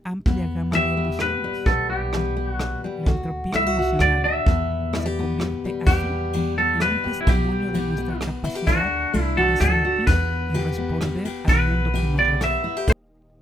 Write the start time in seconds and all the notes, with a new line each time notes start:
0.26 E2 B3, kick
0.72 E3 G4 E5, cross-stick
0.97 B3
1.19 B2 B4, cross-stick
1.44 G3
1.66 B1 E2 B3 A4, kick
1.90 G4
2.13 E3 B3, cross-stick
2.37 B3
2.50 F#4
2.59 B2, cross-stick
2.84 G3
3.06 D2 D3 F#4, kick
3.53 C2 A3 E4 E5, cross-stick
3.67 F#4
3.79 F#4
3.99 D2 A2 D5, cross-stick
4.24 D4 E5
4.46 E2 B3, kick
4.93 E3 E4, cross-stick
5.01 D5
5.06 G4
5.19 B3
5.40 B2, cross-stick
5.65 G3
5.86 E2 B3 G4, kick, ride
6.33 E3 B3, ride
6.58 B3 A4
6.80 B2 B4, cross-stick, ride
7.04 G4
7.21 E4
7.27 B1 E2 B3 G4, kick, ride
7.74 E3 B3, ride
7.98 B3
8.21 B2, cross-stick, ride
8.44 E4, ride
8.55 G4
8.66 D2 D3 D4 F#4, kick, ride
9.13 C2 A3 D4, ride
9.21 E4
9.37 F#4 A4
9.60 D2 A2 A4, cross-stick, ride
9.85 F#4
10.07 E2 B3 B4, kick, ride
10.54 E3 G4, ride
10.78 B3
11.01 B2, cross-stick, ride
11.25 G4, ride
11.47 B1 E2 B3 B4, kick, ride
11.94 E3 G4, ride
12.18 B3 D5
12.41 B2 E5, cross-stick, ride
12.64 E4
12.77 G4
12.88 D2 D3 A3 D4, kick, ride